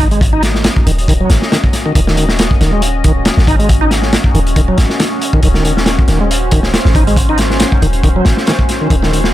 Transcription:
Already playing: 808-style bass G#1, ambient pad C#4 F#4 D#5
0.00 kick
0.11 tonewheel organ G#3, closed hi-hat
0.21 kick, closed hi-hat
0.33 tonewheel organ D#4
0.43 snare, closed hi-hat
0.55 snare
0.64 snare, closed hi-hat
0.76 kick
0.87 808-style bass D#1, tonewheel organ D#3, closed hi-hat
0.98 closed hi-hat
1.08 tonewheel organ D#3, kick, closed hi-hat
1.21 tonewheel organ F#3
1.30 808-style bass G#1, snare, closed hi-hat
1.42 snare
1.52 tonewheel organ D#3, snare, closed hi-hat
1.64 kick
1.73 snare, closed hi-hat
1.86 tonewheel organ D#3
1.95 808-style bass D#1, tonewheel organ D#3, kick, closed hi-hat
2.07 tonewheel organ D#3, snare
2.17 tonewheel organ D#3, closed hi-hat
2.29 snare
2.39 snare, closed hi-hat
2.51 kick
2.61 808-style bass D#1, tonewheel organ D#3, snare, closed hi-hat
2.73 tonewheel organ G#3
2.82 closed hi-hat
3.04 tonewheel organ D#3, kick, closed hi-hat
3.25 snare, closed hi-hat
3.37 808-style bass G#1, snare
3.47 tonewheel organ D#4, kick, closed hi-hat
3.59 tonewheel organ G#3, closed hi-hat
3.69 kick, closed hi-hat
3.81 tonewheel organ D#4
3.91 snare, closed hi-hat
4.02 snare
4.13 snare, closed hi-hat
4.24 kick
4.34 808-style bass D#1, tonewheel organ D#3, closed hi-hat
4.47 closed hi-hat
4.56 tonewheel organ D#3, kick, closed hi-hat
4.68 tonewheel organ F#3
4.78 808-style bass G#1, snare, closed hi-hat
4.90 snare
5.00 tonewheel organ D#3, snare, closed hi-hat
5.22 closed hi-hat
5.33 tonewheel organ D#3, kick
5.43 808-style bass D#1, tonewheel organ D#3, ambient pad C5, kick, closed hi-hat
5.54 tonewheel organ D#3, snare
5.65 tonewheel organ D#3, closed hi-hat
5.77 snare
5.86 snare, closed hi-hat
5.99 kick
6.08 808-style bass D#1, tonewheel organ D#3, snare, closed hi-hat
6.21 tonewheel organ G#3
6.31 closed hi-hat
6.51 tonewheel organ D#3, kick, closed hi-hat
6.63 snare
6.74 snare, closed hi-hat
6.85 808-style bass G#1, snare
6.95 tonewheel organ D#4, kick, closed hi-hat
7.07 tonewheel organ G#3, closed hi-hat
7.16 kick, closed hi-hat
7.29 tonewheel organ D#4
7.38 snare, closed hi-hat
7.50 snare
7.60 snare, closed hi-hat
7.72 kick
7.82 808-style bass D#1, tonewheel organ D#3, closed hi-hat
7.93 closed hi-hat
8.03 tonewheel organ D#3, kick, closed hi-hat
8.16 tonewheel organ F#3
8.25 808-style bass G#1, snare, closed hi-hat
8.37 snare
8.47 tonewheel organ D#3, snare, closed hi-hat
8.59 kick
8.69 snare, closed hi-hat
8.81 tonewheel organ D#3
8.90 808-style bass D#1, tonewheel organ D#3, kick, closed hi-hat
9.03 tonewheel organ D#3, snare
9.13 tonewheel organ D#3, closed hi-hat
9.24 snare

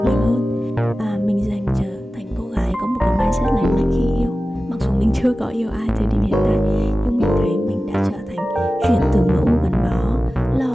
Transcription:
Already playing: fm electric piano D#5
0.03 analog synth bass A#1, fm electric piano A#2 A#3 C4 G4 C5
0.12 fm electric piano D4
0.51 analog synth bass A#2
0.77 analog synth bass A#2
1.41 analog synth bass C2
1.67 analog synth bass C2
2.31 analog synth bass A#1
2.57 analog synth bass A#1
2.74 fm electric piano C6
3.00 analog synth bass A#1, fm electric piano D5 A#5
3.19 analog synth bass E1, fm electric piano C5 A5
3.45 fm electric piano A#4 G5
3.61 analog synth bass F1, fm electric piano F3 C4 D#4 G4 A4
3.72 fm electric piano A#4
4.55 analog synth bass C2
4.81 analog synth bass C2
5.70 analog synth bass A1
5.88 analog synth bass A1
6.31 analog synth bass G#1, fm electric piano G#3 D#4 F#4 A#4 B4 C#5
7.20 analog synth bass G1, fm electric piano G3 D4 F4 A4 A#4 B4
7.30 fm electric piano C5
7.68 analog synth bass G2
7.94 analog synth bass G2
8.38 fm electric piano D5 A#5
8.56 analog synth bass F2, fm electric piano A#4 G5
8.82 analog synth bass F2, fm electric piano A4 F5
8.98 analog synth bass C2, fm electric piano C3 G3 D4 D#4 A#4
9.29 analog synth bass D2
9.47 analog synth bass D#2
9.73 analog synth bass A#1
9.91 analog synth bass A#1
10.36 analog synth bass B1

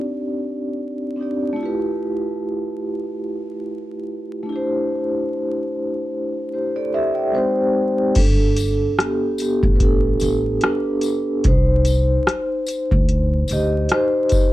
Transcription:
Already playing: vibraphone C4 D4 D#4 G4 D5
1.16 vibraphone C4 D4 D#4
1.21 vibraphone G4 D5
1.53 vibraphone A3 E4
1.60 vibraphone F4 G4
1.65 vibraphone B4
4.43 vibraphone A3 D4
4.49 vibraphone E4 G4
4.56 vibraphone C5
6.53 vibraphone G4 C5
6.76 vibraphone A4 D5
6.94 vibraphone G4 A4 E5
7.14 vibraphone D5 G5
7.32 vibraphone G#3 C4 C5
7.36 vibraphone D#4 G4 C5
8.15 upright bass G1, vibraphone D4 A4, kick, closed hi-hat, crash
8.57 closed hi-hat, tambourine
8.99 vibraphone B3 G4, cross-stick, closed hi-hat
9.38 vibraphone B3 G4, closed hi-hat, tambourine
9.63 upright bass A1, kick
9.76 vibraphone B4
9.80 vibraphone D4 A4, kick, closed hi-hat
10.20 upright bass A1, closed hi-hat, tambourine
10.61 vibraphone D4 B4, cross-stick, closed hi-hat
11.01 closed hi-hat, tambourine
11.44 upright bass C2, vibraphone D#4 C5, kick, closed hi-hat
11.85 closed hi-hat, tambourine
12.27 cross-stick, closed hi-hat
12.67 closed hi-hat, tambourine
12.91 upright bass D2, kick
13.09 closed hi-hat
13.48 upright bass D2, closed hi-hat, tambourine
13.52 vibraphone G4 D#5
13.89 vibraphone D#4, cross-stick, closed hi-hat
13.94 vibraphone C5
14.29 kick, closed hi-hat, tambourine

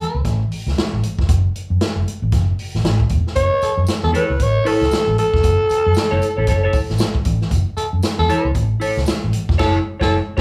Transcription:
Already playing: tenor saxophone A4
0.00 closed hi-hat
0.14 fingered electric bass C#2
0.25 fingered electric bass A1, kick, snare, closed hi-hat
0.52 open hi-hat
0.67 fingered electric bass C#2, snare
0.78 snare, closed hi-hat
0.93 fingered electric bass A1
1.03 closed hi-hat
1.19 fingered electric bass F1, kick, snare
1.29 fingered electric bass F#1, kick, closed hi-hat
1.56 closed hi-hat
1.70 fingered electric bass F#2
1.81 snare, closed hi-hat
1.96 fingered electric bass F#1
2.08 closed hi-hat
2.22 fingered electric bass A1
2.32 fingered electric bass F#1, kick, snare, closed hi-hat
2.59 open hi-hat
2.75 fingered electric bass A1, snare
2.84 fingered electric bass A1, snare, closed hi-hat
3.00 kick
3.09 fingered electric bass E1, kick, closed hi-hat
3.27 snare
3.36 fingered electric bass F#1, alto saxophone C#5, kick, closed hi-hat, tambourine
3.62 tenor saxophone A4, muted fingered electric bass stroke, closed hi-hat, tambourine
3.77 fingered electric bass F#2
3.87 snare, closed hi-hat, tambourine
4.03 fingered electric bass E2, tenor saxophone A4
4.13 clean electric guitar E4 A4 C#5, alto saxophone B4, closed hi-hat, tambourine
4.30 fingered electric bass C#2
4.40 fingered electric bass A1, alto saxophone C#5, kick, closed hi-hat
4.65 clean electric guitar E4 A4 C#5, alto saxophone A4, open hi-hat, tambourine
4.81 fingered electric bass C#2, snare
4.91 muted fingered electric bass stroke, snare, closed hi-hat, tambourine
5.07 fingered electric bass A1
5.18 alto saxophone A4, closed hi-hat, tambourine
5.34 fingered electric bass F1, kick, snare
5.43 fingered electric bass F#1, kick, closed hi-hat, tambourine
5.69 muted fingered electric bass stroke, closed hi-hat, tambourine
5.86 fingered electric bass F#2
5.94 snare, closed hi-hat, tambourine
6.11 fingered electric bass F#1, clean electric guitar E4 A4 C#5
6.22 closed hi-hat, tambourine
6.37 fingered electric bass A1, clean electric guitar E4 A4 C#5
6.47 fingered electric bass F#1, clean electric guitar E4 A4 C#5, kick, snare, closed hi-hat, tambourine
6.63 clean electric guitar E4 A4 C#5
6.73 kick, open hi-hat, tambourine
6.90 fingered electric bass A1, snare
6.98 snare, closed hi-hat, tambourine
7.15 muted fingered electric bass stroke, kick
7.25 fingered electric bass A1, kick, closed hi-hat
7.41 snare
7.51 fingered electric bass F#1, kick, closed hi-hat, tambourine
7.77 tenor saxophone A4, muted fingered electric bass stroke, closed hi-hat, tambourine
7.93 fingered electric bass F#2
8.03 snare, closed hi-hat, tambourine
8.19 fingered electric bass E2, tenor saxophone A4
8.29 clean electric guitar E4 A4 C#5, closed hi-hat, tambourine
8.45 fingered electric bass C#2
8.55 fingered electric bass A1, kick, closed hi-hat, tambourine
8.80 clean electric guitar E4 A4 C#5, open hi-hat, tambourine
8.97 fingered electric bass C#2, snare
9.06 muted fingered electric bass stroke, snare, closed hi-hat, tambourine
9.24 fingered electric bass A1
9.33 closed hi-hat, tambourine
9.49 fingered electric bass F1, kick, snare
9.58 fingered electric bass F#1, clean electric guitar E4 A4 C#5, tenor saxophone A4, kick, snare, crash
10.00 fingered electric bass F#1, clean electric guitar E4 A4 C#5, tenor saxophone A4, kick, snare
10.37 clean electric guitar C#5

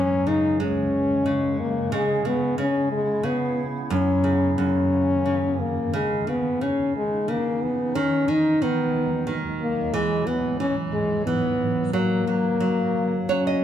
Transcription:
Already playing: nylon-string guitar F#2, ambient pad F#2 C#3 G#3, french horn C#4
0.27 nylon-string guitar C#3, french horn D#4
0.60 nylon-string guitar G#3, french horn C#4
1.26 nylon-string guitar C#3
1.60 french horn A#3
1.92 ambient pad C#3 B3 E4, nylon-string guitar C#3, french horn G#3
2.25 nylon-string guitar C#3, french horn B3
2.58 nylon-string guitar C#3, french horn C#4
2.92 french horn G#3
3.23 nylon-string guitar C#3, french horn B3
3.90 nylon-string guitar F#2, ambient pad F#2 D#3 A#3, french horn C#4
4.24 nylon-string guitar C#3
4.58 nylon-string guitar F#2, french horn C#4
5.26 nylon-string guitar C#3
5.61 french horn A#3
5.93 nylon-string guitar C#3, ambient pad E3 C#4 D#4, french horn G#3
6.27 nylon-string guitar C#3, french horn B3
6.61 nylon-string guitar C#3, french horn C#4
6.96 french horn G#3
7.28 nylon-string guitar C#3, french horn A#3
7.62 french horn B3
7.95 ambient pad D#2 B2 F#3 G#3, nylon-string guitar D#3, french horn C#4
8.28 nylon-string guitar D#3, french horn D#4
8.62 nylon-string guitar D#3, french horn B3
9.27 nylon-string guitar D#3
9.61 french horn A#3
9.93 ambient pad G#2 E3, nylon-string guitar E3, french horn G#3
10.27 nylon-string guitar E3, french horn B3
10.60 nylon-string guitar E3, french horn C#4
10.93 french horn G#3
11.27 nylon-string guitar E3, french horn B3
11.93 ambient pad F#2 C#3 A#3, nylon-string guitar F#3, french horn A#3
12.27 nylon-string guitar F#3
12.60 nylon-string guitar F#3
13.29 nylon-string guitar F#3 C#5, french horn C#4
13.47 nylon-string guitar D#5

